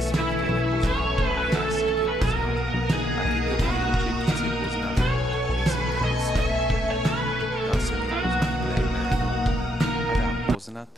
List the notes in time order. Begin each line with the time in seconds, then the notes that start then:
Already playing: B1 B2 E3 A3 C#4 A4 E5 G#5 C#6
0.14 C#4, snare, closed hi-hat
0.18 E4
0.49 B1 A3
0.83 B1 C#4 C#5, kick, closed hi-hat
1.18 A3, kick
1.28 B4
1.37 B4
1.52 C#4 A4, snare, closed hi-hat
1.88 A3
2.07 B4
2.21 B1 B2 A#3 A#4 F#5 A#5 D#6, kick, closed hi-hat
2.57 A#3
2.74 B1
2.89 D#4 G#4, snare, closed hi-hat
3.25 B1 A#3
3.59 B1 D#4 F#4, kick, closed hi-hat
3.94 A#3, kick
4.27 D#4, snare, closed hi-hat
4.31 A#4
4.64 A#3
4.96 B1 B2 A4 G#5 C#6, kick, closed hi-hat
5.01 C#5
5.33 A3
5.49 B1
5.66 C#4, snare, closed hi-hat
5.74 B4
6.01 B1 A3 D#5
6.35 B1 C#4 E5, kick, closed hi-hat
6.70 A3, kick
6.90 C#5
7.05 C#4 B4, snare, closed hi-hat
7.40 A3
7.60 A4
7.73 B1 B2 A#3 A#4 F#5 A#5 D#6, kick, closed hi-hat
8.09 A#3 F#4
8.24 B1
8.42 D#4, snare, closed hi-hat
8.77 B1 A#3, kick
9.11 B1 D#4, kick, closed hi-hat
9.46 A#3, kick
9.80 D#4 A#4, snare, closed hi-hat
10.15 A#3, kick
10.49 B1 B2 E3 A3 G#5 C#6, kick, closed hi-hat